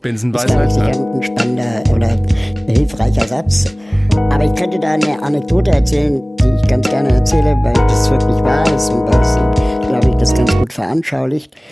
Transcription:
0.46 fingered electric bass G#1, tine electric piano G#3 D#4, kick, closed hi-hat
0.50 tine electric piano A#4 B4 F#5
0.93 closed hi-hat
1.38 cross-stick, closed hi-hat
1.63 closed hi-hat
1.85 fingered electric bass F#1, kick, closed hi-hat
2.10 cross-stick
2.29 kick, closed hi-hat
2.56 cross-stick
2.75 muted fingered electric bass stroke, kick, closed hi-hat
3.00 fingered electric bass G#1
3.19 muted fingered electric bass stroke, cross-stick, closed hi-hat
3.46 fingered electric bass F#1
3.66 cross-stick, closed hi-hat
3.92 fingered electric bass G1
4.09 fingered electric bass G#1, tine electric piano G#3 D#4, kick, closed hi-hat
4.14 tine electric piano A#4 B4 F#5
4.56 closed hi-hat
5.01 cross-stick, closed hi-hat
5.26 closed hi-hat
5.48 fingered electric bass A#1, closed hi-hat
5.73 kick, cross-stick
5.93 closed hi-hat
6.38 fingered electric bass G#1, tine electric piano D#5, kick, closed hi-hat
6.63 fingered electric bass G#2, kick
6.83 tine electric piano G#3 D#4 A#4 B4 F#5, cross-stick, closed hi-hat
6.88 tine electric piano D#5
7.10 fingered electric bass G#1, kick
7.30 fingered electric bass G#1, tine electric piano G#5, cross-stick, closed hi-hat
7.75 fingered electric bass G#1, tine electric piano G#3 D#4 A#4 B4, kick, closed hi-hat
7.79 tine electric piano F#5
8.20 closed hi-hat
8.45 tine electric piano G#3 D#4 A#4 B4
8.49 tine electric piano F#5
8.65 cross-stick, closed hi-hat
8.90 closed hi-hat
9.11 fingered electric bass A#1, tine electric piano G#3 D#4 A#4 B4, kick, closed hi-hat
9.15 tine electric piano E5
9.22 tine electric piano F#5
9.37 cross-stick
9.56 kick, closed hi-hat
9.83 muted fingered electric bass stroke, cross-stick
10.02 fingered electric bass B1, kick, closed hi-hat
10.29 clean electric guitar F#3 D#4
10.47 fingered electric bass F#1, clean electric guitar A#3 F#4, cross-stick, closed hi-hat

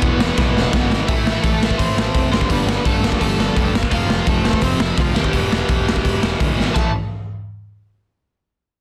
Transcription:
Already playing: distorted electric guitar E2 B2 E3, overdriven electric guitar B3 B4
0.02 picked electric bass E1, kick, ride
0.19 picked electric bass E1, snare
0.35 picked electric bass B1, distorted electric guitar E2 B2 E3, kick, snare
0.55 picked electric bass E1, snare
0.73 picked electric bass G1, kick, snare
0.91 picked electric bass G#1, snare
1.07 picked electric bass A1, distorted electric guitar A2 E3 A3, overdriven electric guitar E4 E5, kick, open hi-hat
1.26 picked electric bass A1, snare
1.42 picked electric bass A1, overdriven electric guitar A3 A4, kick, open hi-hat
1.61 picked electric bass A1, snare
1.70 kick
1.78 picked electric bass A1, overdriven electric guitar C4 C5, kick, open hi-hat
1.97 picked electric bass A1, snare
2.15 picked electric bass F1, kick, open hi-hat
2.30 picked electric bass G1, distorted electric guitar G2 D3 G3, overdriven electric guitar C4 C5, snare
2.41 kick
2.50 picked electric bass G1, overdriven electric guitar B3 B4, kick, open hi-hat
2.66 picked electric bass G1, snare
2.85 picked electric bass G1, overdriven electric guitar A3 A4, kick, open hi-hat
3.02 picked electric bass G1, snare
3.12 kick
3.20 picked electric bass G1, overdriven electric guitar A3 A4, kick, open hi-hat
3.38 picked electric bass G1, overdriven electric guitar A3 A4, snare
3.54 picked electric bass F1, distorted electric guitar G2 D3 G3, kick, open hi-hat
3.73 picked electric bass G1, snare
3.83 kick
3.90 picked electric bass F1, distorted electric guitar F2 C3 F3, overdriven electric guitar F4 F5, kick, open hi-hat
4.08 picked electric bass F1, snare
4.27 picked electric bass F1, overdriven electric guitar A3 A4, kick, open hi-hat
4.44 picked electric bass F1, snare
4.53 kick
4.61 picked electric bass F1, overdriven electric guitar C4 C5, kick, open hi-hat
4.79 picked electric bass F1, overdriven electric guitar E4 E5, snare
4.97 picked electric bass D2, overdriven electric guitar F4 F5, kick, open hi-hat
5.15 picked electric bass D#2, distorted electric guitar F2 C3 F3, overdriven electric guitar G4 G5, snare
5.24 kick
5.32 picked electric bass E1, distorted electric guitar E2 B2 E3, kick, open hi-hat
5.51 picked electric bass E1, snare
5.69 picked electric bass E1, kick, open hi-hat
5.86 picked electric bass E1, snare
5.96 kick
6.05 picked electric bass E1, kick, open hi-hat
6.22 picked electric bass E1, snare
6.40 picked electric bass D2, kick, open hi-hat
6.56 picked electric bass G#1, distorted electric guitar E2 B2 E3, snare
6.74 picked electric bass A1, distorted electric guitar A2 E3 A3, overdriven electric guitar A5, kick, crash

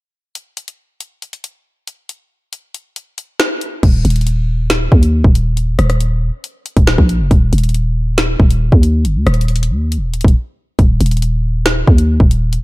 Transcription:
0.35 closed hi-hat
0.57 closed hi-hat
0.68 closed hi-hat
1.01 closed hi-hat
1.22 closed hi-hat
1.33 closed hi-hat
1.44 closed hi-hat
1.87 closed hi-hat
2.09 closed hi-hat
2.53 closed hi-hat
2.74 closed hi-hat
2.96 closed hi-hat
3.18 closed hi-hat
3.40 snare, closed hi-hat
3.61 closed hi-hat
3.83 808-style bass D#1, kick, closed hi-hat, crash
4.05 808-style bass D#1, closed hi-hat
4.10 closed hi-hat
4.16 closed hi-hat
4.21 closed hi-hat
4.27 closed hi-hat
4.70 snare, closed hi-hat
4.92 808-style bass D#2, kick
5.03 closed hi-hat
5.24 808-style bass D#1, kick
5.35 closed hi-hat
5.57 closed hi-hat
5.79 808-style bass D#1, cross-stick, closed hi-hat
5.90 cross-stick, closed hi-hat
6.00 closed hi-hat
6.44 closed hi-hat
6.66 closed hi-hat
6.77 808-style bass D#1, kick, closed hi-hat
6.87 snare
6.98 808-style bass A#1, kick
7.09 closed hi-hat
7.20 808-style bass F1
7.31 808-style bass D#1, kick, closed hi-hat
7.53 808-style bass D#1, closed hi-hat
7.58 closed hi-hat
7.64 closed hi-hat
7.69 closed hi-hat
7.74 closed hi-hat
8.18 snare, closed hi-hat
8.40 808-style bass D#1, kick
8.51 closed hi-hat
8.72 808-style bass D#2, kick
8.83 closed hi-hat
9.05 808-style bass F#1, closed hi-hat
9.16 808-style bass D#2
9.27 808-style bass D#1, cross-stick, closed hi-hat
9.34 closed hi-hat
9.41 closed hi-hat
9.48 closed hi-hat
9.56 closed hi-hat
9.63 closed hi-hat
9.70 808-style bass D#2
9.92 closed hi-hat
9.97 808-style bass D#1
10.14 closed hi-hat
10.21 808-style bass D#1, kick, closed hi-hat
10.28 closed hi-hat
10.79 808-style bass D#1, kick, closed hi-hat
11.01 808-style bass D#1, closed hi-hat
11.06 closed hi-hat
11.11 closed hi-hat
11.17 closed hi-hat
11.22 closed hi-hat
11.66 snare, closed hi-hat
11.87 808-style bass D#2, kick
11.98 closed hi-hat
12.20 808-style bass D#1, kick
12.31 closed hi-hat
12.53 closed hi-hat

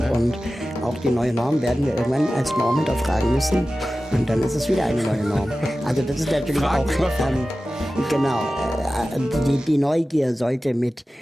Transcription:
0.00 upright bass D2, grand piano D3 D4
0.14 high bongo, high conga, long guiro
0.30 grand piano G3 G4, high bongo, high conga
0.44 upright bass F2, high bongo, low bongo, high conga, short guiro
0.60 grand piano D#3 D#4, high bongo, high conga, short guiro
0.76 grand piano D#3 D#4, high bongo, high conga, long guiro
0.91 high conga
1.06 grand piano C4 C5, high bongo, high conga, short guiro
1.22 upright bass A#1, high bongo, high conga, short guiro
1.37 grand piano D4 D5, high bongo, low conga, long guiro
1.52 grand piano F3 F4, high bongo
1.67 upright bass D#2, high bongo, low conga, short guiro
1.82 grand piano A#3 A#4, low bongo, low conga, short guiro
1.97 tenor saxophone A#2, flute D5, high bongo, high conga, long guiro
2.14 tenor saxophone A#2, grand piano D#4 D#5, flute D#5, high conga
2.28 grand piano A#3 A#4, high bongo, high conga, short guiro
2.44 upright bass G2, grand piano D#3 D#4, tenor saxophone G3, flute C6, high bongo, short guiro
2.59 high bongo, high conga, long guiro
2.75 tenor saxophone G3, grand piano A#3 A#4, flute A#5, high bongo, high conga
2.89 upright bass C2, high bongo, low bongo, high conga, short guiro
3.05 grand piano D#3 D#4, tenor saxophone F3, flute A5, high bongo, short guiro
3.20 grand piano D#3 D#4, tenor saxophone G3, flute A#5, high bongo, high conga, long guiro
3.36 tenor saxophone D#3, flute G5, high conga
3.51 tenor saxophone D#3, grand piano A#3 A#4, flute G5, high bongo, high conga, short guiro
3.66 upright bass B1, tenor saxophone D#3, flute F#5, high bongo, high conga, short guiro
3.82 grand piano D#4 D#5, high bongo, high conga, long guiro
3.97 grand piano F#3 F#4, high bongo, high conga
4.12 upright bass A#1, high bongo, low bongo, high conga, short guiro
4.28 grand piano A3 A4, high bongo, high conga, short guiro
4.43 high bongo, high conga, long guiro
4.59 grand piano D4 D5, high conga
4.74 grand piano A3 A4, high bongo, high conga, short guiro
4.88 upright bass F2, grand piano D3 D4, high bongo, high conga, short guiro
5.04 high bongo, high conga, long guiro
5.20 grand piano A3 A4, high bongo, high conga
5.34 upright bass D2, high bongo, low bongo, high conga, short guiro
5.50 grand piano D3 D4, high bongo, short guiro
5.66 grand piano D3 D4, high bongo, high conga, long guiro
5.81 high conga
5.96 grand piano G#3 G#4, high bongo, low conga, short guiro
6.11 upright bass G1, high bongo, short guiro
6.27 grand piano D4 D5, high bongo, long guiro
6.42 grand piano F3 F4, high bongo, low conga
6.57 upright bass C2, low bongo, low conga, short guiro
6.72 grand piano A#3 A#4, low bongo, low conga, short guiro
6.89 tenor saxophone G3, flute C5, high bongo, high conga, long guiro
7.03 grand piano D#3 D#4, tenor saxophone A#3, flute D5, high conga
7.19 high bongo, high conga, short guiro
7.34 upright bass G2, grand piano G3 G4, tenor saxophone C4, flute D#5, high bongo, high conga, short guiro
7.50 high bongo, high conga, long guiro
7.58 tenor saxophone C4, flute D#5
7.65 grand piano D#3 D#4, tenor saxophone D4, flute F5, high bongo, high conga
7.80 upright bass F2, high bongo, low bongo, high conga, short guiro
7.88 tenor saxophone F4, flute A5
7.95 grand piano A#3 A#4, tenor saxophone G4, flute A#5, high bongo, high conga, short guiro
8.10 grand piano D#3 D#4, high bongo, high conga, long guiro
8.26 high conga
8.41 grand piano C4 C5, high bongo, high conga, short guiro
8.56 upright bass C2, grand piano A#3 A#4, high bongo, high conga, short guiro
8.72 high bongo, high conga, long guiro
8.87 grand piano D#3 D#4, high bongo, high conga
9.03 upright bass A#1, high bongo, low bongo, high conga, short guiro
9.18 grand piano A3 A4, high bongo, high conga, short guiro
9.33 upright bass A#1, grand piano A#3 F4 A4 A#4 D5 F5, low bongo, low conga, long guiro

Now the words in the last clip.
Ja. Und auch die neue Norm werden wir irgendwann als Norm hinterfragen müssen. Und dann ist es wieder eine neue Norm. Also das ist natürlich Fragen auch. Ähm, genau. Äh, die, die Neugier sollte mit